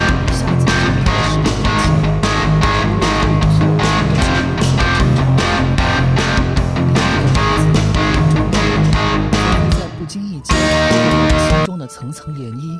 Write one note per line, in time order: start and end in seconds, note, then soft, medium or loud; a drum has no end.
0.08 0.27 F1 medium
0.08 0.26 F2 medium
0.08 0.26 C3 medium
0.08 kick medium
0.28 0.46 F1 medium
0.28 0.45 F2 medium
0.28 0.45 C3 medium
0.28 kick medium
0.28 open hi-hat soft
0.47 0.65 F2 medium
0.47 0.65 C3 medium
0.67 0.85 F1 medium
0.67 0.84 F2 medium
0.67 0.85 C3 medium
0.67 0.86 F3 loud
0.67 snare loud
0.67 open hi-hat soft
0.86 1.06 G1 medium
0.86 1.04 F2 medium
0.86 1.04 C3 medium
1.06 1.24 G#1 medium
1.06 1.24 G#2 medium
1.06 1.25 D#3 medium
1.06 1.25 G#3 loud
1.06 kick loud
1.06 open hi-hat soft
1.17 snare soft
1.24 1.43 G#1 medium
1.24 1.43 G#2 medium
1.24 1.44 D#3 medium
1.44 1.64 G#1 medium
1.44 1.63 G#2 medium
1.44 1.63 D#3 medium
1.44 snare loud
1.44 open hi-hat soft
1.64 1.84 G#1 medium
1.64 1.81 G#2 medium
1.64 1.82 D#3 loud
1.64 1.84 G#3 loud
1.64 kick medium
1.82 2.02 F1 medium
1.82 2.01 G#2 medium
1.82 2.02 D#3 medium
1.82 kick medium
1.82 open hi-hat soft
2.03 2.22 G#1 medium
2.03 2.22 G#2 medium
2.03 2.22 D#3 medium
2.22 2.42 G#1 medium
2.22 2.41 G#2 medium
2.22 2.41 D#3 medium
2.22 2.43 G#3 loud
2.22 snare loud
2.22 open hi-hat medium
2.42 2.62 G#1 medium
2.42 2.60 G#2 medium
2.42 2.61 D#3 medium
2.61 2.82 G#1 medium
2.61 2.80 G#2 medium
2.61 2.81 D#3 medium
2.61 2.81 G#3 medium
2.61 kick loud
2.61 open hi-hat soft
2.73 snare soft
2.81 3.01 G#1 medium
2.81 3.00 G#2 medium
2.81 3.00 D#3 medium
3.01 3.20 G#1 medium
3.01 3.21 G#2 medium
3.01 3.21 D#3 medium
3.01 3.21 G#3 medium
3.01 snare loud
3.01 open hi-hat medium
3.22 3.41 G#1 medium
3.22 3.40 G#2 medium
3.22 3.40 D#3 medium
3.22 kick medium
3.41 3.61 G#1 medium
3.41 3.59 G#2 medium
3.41 3.60 D#3 medium
3.41 kick medium
3.41 open hi-hat soft
3.61 3.78 G#2 medium
3.61 3.80 G#2 medium
3.61 3.79 D#3 medium
3.79 4.00 G#1 medium
3.79 3.97 G#2 medium
3.79 3.98 D#3 medium
3.79 3.99 G#3 loud
3.83 snare medium
3.83 open hi-hat soft
3.99 4.19 C2 medium
3.99 4.18 G#2 medium
3.99 4.18 D#3 medium
4.14 snare soft
4.18 4.40 F1 medium
4.18 4.37 F2 medium
4.18 4.38 C3 medium
4.18 4.39 F3 medium
4.18 kick medium
4.23 open hi-hat soft
4.34 snare soft
4.38 4.59 F1 medium
4.38 4.57 F2 medium
4.38 4.57 C3 medium
4.58 4.79 F1 medium
4.58 4.77 F2 medium
4.58 4.77 C3 medium
4.58 snare loud
4.58 open hi-hat soft
4.78 4.99 F1 medium
4.78 4.98 F2 medium
4.78 4.98 C3 medium
4.78 4.98 F3 medium
4.78 kick medium
4.99 5.18 D#2 medium
4.99 5.17 F2 medium
4.99 5.18 C3 medium
4.99 kick medium
4.99 open hi-hat soft
5.19 5.38 F1 medium
5.19 5.37 F2 medium
5.19 5.37 C3 medium
5.38 5.58 F1 medium
5.38 5.56 F2 loud
5.38 5.57 C3 loud
5.38 5.57 F3 loud
5.38 snare loud
5.38 open hi-hat soft
5.57 5.77 F1 medium
5.57 5.76 F2 medium
5.57 5.76 C3 medium
5.78 5.97 F1 medium
5.78 5.96 F2 medium
5.78 5.96 C3 loud
5.78 5.97 F3 loud
5.78 kick medium
5.78 open hi-hat soft
5.97 6.16 F1 medium
5.97 6.15 F2 medium
5.97 6.15 C3 medium
6.16 6.36 F1 medium
6.16 6.35 F2 loud
6.16 6.36 C3 medium
6.16 6.36 F3 medium
6.16 snare loud
6.16 open hi-hat soft
6.37 6.56 F1 medium
6.37 6.55 F2 medium
6.37 6.55 C3 medium
6.37 kick medium
6.57 6.75 F1 medium
6.57 6.74 F2 medium
6.57 6.74 C3 medium
6.57 kick medium
6.57 open hi-hat soft
6.77 6.94 F2 medium
6.77 6.94 C3 medium
6.95 7.14 F1 medium
6.95 7.14 F2 medium
6.95 7.15 C3 medium
6.95 7.15 F3 loud
6.95 snare loud
6.95 open hi-hat soft
7.14 7.34 G1 medium
7.14 7.33 F2 medium
7.14 7.34 C3 medium
7.26 snare soft
7.34 7.54 G#1 medium
7.34 7.54 G#2 medium
7.34 7.54 D#3 medium
7.34 7.55 G#3 medium
7.34 kick loud
7.34 open hi-hat soft
7.55 7.73 G#1 medium
7.55 7.73 G#2 medium
7.55 7.74 D#3 medium
7.74 7.93 G#1 medium
7.74 7.93 G#2 medium
7.74 7.93 D#3 medium
7.74 snare loud
7.74 open hi-hat soft
7.95 8.13 G#1 medium
7.95 8.14 G#2 medium
7.95 8.14 D#3 medium
7.95 8.14 G#3 loud
7.95 kick medium
8.14 8.33 F1 medium
8.14 8.33 G#2 medium
8.14 8.33 D#3 medium
8.14 kick medium
8.14 open hi-hat soft
8.33 8.52 G#1 medium
8.33 8.53 G#2 medium
8.33 8.53 D#3 medium
8.53 8.72 G#1 medium
8.53 8.73 G#2 medium
8.53 8.73 D#3 medium
8.53 8.73 G#3 loud
8.53 snare loud
8.53 open hi-hat soft
8.73 8.92 G#1 medium
8.73 8.92 G#2 medium
8.73 8.92 D#3 medium
8.83 snare soft
8.93 9.11 G#1 medium
8.93 9.12 G#2 medium
8.93 9.12 D#3 medium
8.93 9.13 G#3 loud
8.93 kick loud
8.93 open hi-hat soft
9.12 9.31 G#1 medium
9.12 9.31 G#2 medium
9.12 9.31 D#3 medium
9.31 9.50 G#1 medium
9.31 9.51 G#2 medium
9.31 9.52 D#3 medium
9.31 9.52 G#3 medium
9.31 snare loud
9.31 open hi-hat soft
9.52 9.71 F2 medium
9.52 9.71 G#2 medium
9.52 9.71 D#3 medium
9.52 kick medium
9.72 kick medium
9.72 crash medium
10.50 10.66 D#2 loud
10.50 11.66 D#3 medium
10.50 11.66 A#3 medium
10.50 11.66 D#4 loud
10.50 kick loud
10.50 crash loud
10.70 10.85 D#2 medium
10.70 ride medium
10.91 11.05 A#2 medium
10.91 snare loud
10.91 ride medium
11.11 11.25 D#2 medium
11.11 ride medium
11.29 11.44 D#2 medium
11.29 kick loud
11.29 ride loud
11.50 11.64 D#3 medium
11.50 kick medium
11.50 ride medium